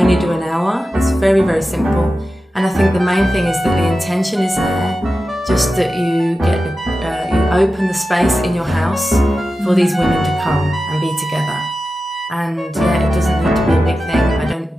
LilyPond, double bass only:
\new Staff \with { instrumentName = "Double bass" } { \clef bass \time 4/4 \key b \minor \tempo 4 = 132 cis,8 r4. d,8 r8 a,,8 c,8 | d,8 r4. e,8 r8 b,,8 r8 | fis,,8 r4. fis,,8 r8 cis,8 r8 | b,,8 r4. e,8 r8 b,,8 r8 |
d,8 r4. b,,8 r8 fis,,8 r8 | cis,8 r4. fis,,8 r8 fis,,8 r8 | r1 | \key d \major d,4. a,,8 e,8 r8 b,,8 d,8 | }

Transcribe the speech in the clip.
only mm-hmm. do an hour. It's very, very simple. And I think the main thing is that the intention is there, just that you get, uh, you open the space in your house for mm-hmm. these women to come and be together. And yeah, it doesn't need to be a big thing. I don't